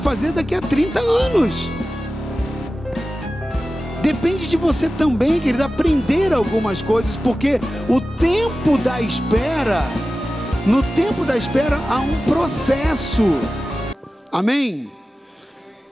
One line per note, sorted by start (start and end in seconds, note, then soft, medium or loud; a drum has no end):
0.03 0.32 C#1 medium
0.03 0.32 C#2 medium
0.03 0.33 G#2 medium
0.03 0.33 C#3 medium
0.03 kick medium
0.03 open hi-hat soft
0.33 0.61 C#1 medium
0.33 0.57 C#2 medium
0.33 0.57 G#2 medium
0.62 0.90 G#1 medium
0.62 0.90 G#2 medium
0.62 0.91 D#3 medium
0.62 0.91 G#3 medium
0.62 0.93 C#5 medium
0.62 snare medium
0.62 open hi-hat soft
0.91 1.19 C#1 medium
0.91 1.15 C#2 medium
0.91 1.15 G#2 medium
0.91 1.20 F5 medium
1.20 1.76 E1 medium
1.20 1.78 E2 medium
1.20 1.78 B2 medium
1.20 1.78 E3 medium
1.20 1.48 E5 medium
1.20 kick medium
1.20 open hi-hat soft
1.51 2.05 C#5 medium
1.78 2.34 C#1 medium
1.78 2.36 C#2 medium
1.78 2.36 G#2 medium
1.78 2.37 C#3 medium
1.78 snare loud
1.78 open hi-hat soft
2.37 2.65 C#1 medium
2.37 2.65 C#2 medium
2.37 2.65 G#2 medium
2.37 2.66 C#3 medium
2.37 kick loud
2.37 open hi-hat soft
2.66 2.93 C#1 medium
2.66 2.90 C#2 medium
2.66 2.90 G#2 medium
2.95 3.23 G#1 medium
2.95 3.24 G#2 medium
2.95 3.24 D#3 medium
2.95 3.24 G#3 medium
2.95 3.22 A#5 loud
2.95 snare loud
2.95 open hi-hat soft
3.22 3.51 C#1 medium
3.22 3.48 C#2 medium
3.22 3.48 G#2 medium
3.22 3.51 G#5 medium
3.51 4.11 E2 medium
3.51 4.11 B2 medium
3.51 4.12 E3 medium
3.51 3.80 E5 medium
3.51 kick loud
3.51 open hi-hat soft
3.55 4.09 E1 medium
3.81 4.36 F5 medium
4.12 4.66 C#1 medium
4.12 4.69 C#2 medium
4.12 4.70 G#2 medium
4.12 4.70 C#3 loud
4.12 snare loud
4.12 open hi-hat soft
4.70 4.98 C#1 medium
4.70 4.99 C#2 medium
4.70 4.99 G#2 loud
4.70 4.99 C#3 loud
4.70 kick loud
4.70 open hi-hat soft
5.00 5.27 C#1 medium
5.00 5.23 C#2 medium
5.00 5.23 G#2 medium
5.28 5.56 G#1 medium
5.28 5.57 G#2 medium
5.28 5.57 D#3 medium
5.28 5.57 G#3 medium
5.28 5.83 D#5 medium
5.28 snare loud
5.28 open hi-hat soft
5.58 5.85 C#1 medium
5.58 5.81 C#2 medium
5.58 5.81 G#2 medium
5.86 6.41 E1 medium
5.86 6.44 E2 medium
5.86 6.44 B2 medium
5.86 6.44 E3 loud
5.86 6.14 B4 medium
5.86 kick loud
5.86 open hi-hat soft
6.15 6.44 B4 medium
6.45 7.00 C#1 medium
6.45 7.02 C#2 medium
6.45 7.03 G#2 medium
6.45 7.03 C#3 medium
6.45 6.86 C#5 medium
6.45 snare loud
6.45 open hi-hat soft
7.03 7.31 C#1 medium
7.03 7.31 C#2 medium
7.03 7.31 G#2 medium
7.03 7.32 C#3 medium
7.03 kick medium
7.03 open hi-hat soft
7.32 7.59 C#1 medium
7.32 7.56 C#2 medium
7.32 7.56 G#2 medium
7.61 7.89 G#1 medium
7.61 7.90 G#2 medium
7.61 7.90 D#3 medium
7.61 7.90 G#3 medium
7.61 8.22 D#5 medium
7.61 snare medium
7.61 open hi-hat soft
7.90 8.18 C#1 medium
7.90 8.14 C#2 medium
7.90 8.14 G#2 medium
8.18 8.74 E1 medium
8.18 8.77 E2 medium
8.18 8.77 B2 medium
8.18 8.77 E3 medium
8.18 8.46 B4 medium
8.18 kick loud
8.18 open hi-hat soft
8.47 9.03 D#4 medium
8.47 9.02 B4 medium
8.47 9.03 D#5 medium
8.78 9.32 B1 medium
8.78 9.35 B2 medium
8.78 9.35 F#3 medium
8.78 9.36 B3 medium
8.78 snare loud
8.78 open hi-hat soft
9.07 9.34 C#4 medium
9.07 9.38 C#5 medium
9.35 9.75 A#1 loud
9.35 9.92 A#2 medium
9.35 9.93 F3 medium
9.35 9.63 A#3 medium
9.35 9.65 C#4 loud
9.35 9.66 F4 medium
9.35 9.64 F4 medium
9.35 9.66 A#4 loud
9.35 9.64 F5 loud
9.35 kick loud
9.35 crash loud
9.64 9.80 A#3 medium
9.64 9.80 C#4 medium
9.64 10.49 D#4 medium
9.64 9.80 F4 medium
9.64 9.78 A#4 medium
9.64 10.53 D#5 medium
9.64 open hi-hat medium
9.79 9.93 A#3 medium
9.79 9.95 C#4 medium
9.79 9.95 F4 medium
9.79 9.95 A#4 medium
9.79 kick medium
9.93 10.14 A#1 medium
9.93 10.52 A#2 medium
9.93 11.10 F3 loud
9.93 10.21 A#3 medium
9.93 10.23 C#4 medium
9.93 10.24 F4 loud
9.93 10.24 A#4 loud
9.93 snare loud
9.93 open hi-hat medium
10.22 10.42 A#1 medium
10.22 10.39 A#3 medium
10.22 10.38 C#4 medium
10.22 10.37 F4 medium
10.22 10.36 A#4 medium
10.22 open hi-hat medium
10.37 10.50 A#3 soft
10.37 10.52 C#4 medium
10.37 10.53 F4 medium
10.37 10.53 A#4 medium
10.52 10.72 A#1 medium
10.52 10.67 A#3 medium
10.52 10.67 C#4 medium
10.52 10.80 F4 medium
10.52 10.66 F4 medium
10.52 10.65 A#4 medium
10.52 10.80 F5 medium
10.52 kick loud
10.52 open hi-hat medium
10.66 10.97 A#3 medium
10.66 10.96 C#4 medium
10.66 10.95 F4 medium
10.66 10.94 A#4 medium
10.81 11.01 A#1 medium
10.81 10.96 A#3 medium
10.81 10.96 C#4 medium
10.81 11.35 F4 medium
10.81 10.95 F4 medium
10.81 10.94 A#4 medium
10.81 11.42 F5 loud
10.81 kick medium
10.81 open hi-hat medium
10.95 11.10 A#3 medium
10.95 11.10 C#4 medium
10.95 11.11 F4 medium
10.95 11.11 A#4 medium
11.10 11.29 A#1 medium
11.10 11.66 A#2 loud
11.10 11.66 F3 medium
11.10 11.38 A#3 medium
11.10 11.38 C#4 loud
11.10 11.39 F4 medium
11.10 11.40 A#4 loud
11.10 snare loud
11.10 open hi-hat medium
11.39 11.58 C2 medium
11.39 11.54 A#3 medium
11.39 11.53 C#4 medium
11.39 11.53 F4 medium
11.39 11.67 G#4 medium
11.39 11.52 A#4 medium
11.39 11.66 G#5 loud
11.39 open hi-hat medium
11.53 11.67 A#3 medium
11.53 11.67 C#4 medium
11.53 11.67 F4 medium
11.53 11.66 A#4 medium
11.67 11.88 C#1 loud
11.67 12.24 C#2 medium
11.67 11.95 G#2 medium
11.67 11.96 C#3 loud
11.67 11.97 G#3 loud
11.67 11.98 F4 medium
11.67 11.95 A#4 medium
11.67 11.97 A#5 loud
11.67 kick loud
11.67 open hi-hat medium
11.96 12.16 C#1 medium
11.96 12.24 G#2 medium
11.96 12.12 C#3 medium
11.96 12.11 G#3 medium
11.96 12.09 F4 medium
11.96 12.10 G#4 medium
11.96 12.12 G#5 loud
11.96 open hi-hat medium
12.11 12.25 C#3 medium
12.11 12.26 G#3 medium
12.11 12.26 F4 medium
12.11 12.25 F4 medium
12.11 12.27 F5 medium
12.11 kick medium
12.25 12.45 C#1 medium
12.25 12.83 C#2 medium
12.25 12.52 G#2 loud
12.25 12.53 C#3 medium
12.25 12.54 G#3 loud
12.25 12.52 D#4 medium
12.25 12.54 F4 medium
12.25 12.54 D#5 loud
12.25 snare loud
12.25 open hi-hat medium
12.53 12.75 C#1 medium
12.53 12.81 G#2 medium
12.53 12.69 C#3 medium
12.53 12.68 G#3 medium
12.53 13.09 C#4 medium
12.53 12.67 F4 medium
12.53 open hi-hat medium
12.58 13.16 C#5 medium
12.68 12.82 C#3 medium
12.68 12.83 G#3 medium
12.68 12.84 F4 medium
12.82 13.03 C#1 medium
12.82 13.27 G#2 medium
12.82 12.99 C#3 medium
12.82 12.97 G#3 medium
12.82 12.96 F4 medium
12.82 kick loud
12.82 open hi-hat medium
12.97 13.28 C#3 medium
12.97 13.27 G#3 medium
12.97 13.26 F4 medium
13.13 13.32 C#1 medium
13.13 13.40 G#2 medium
13.13 13.28 C#3 medium
13.13 13.27 G#3 medium
13.13 13.67 D#4 medium
13.13 13.26 F4 medium
13.13 13.73 D#5 medium
13.13 kick medium
13.13 open hi-hat medium
13.27 13.41 C#3 medium
13.27 13.42 G#3 medium
13.27 13.42 F4 medium
13.41 13.62 C#1 medium
13.41 13.93 C#2 loud
13.41 13.69 G#2 loud
13.41 13.70 C#3 loud
13.41 13.70 G#3 loud
13.41 13.71 F4 loud
13.41 snare loud
13.41 open hi-hat medium
13.70 13.93 G#1 medium
13.70 13.93 G#2 medium
13.70 13.86 C#3 medium
13.70 13.85 G#3 medium
13.70 13.93 C#4 medium
13.70 13.83 F4 medium
13.70 13.93 C#5 medium
13.70 open hi-hat medium
13.84 13.93 C#3 medium
13.84 13.93 G#3 medium
13.84 13.93 F4 medium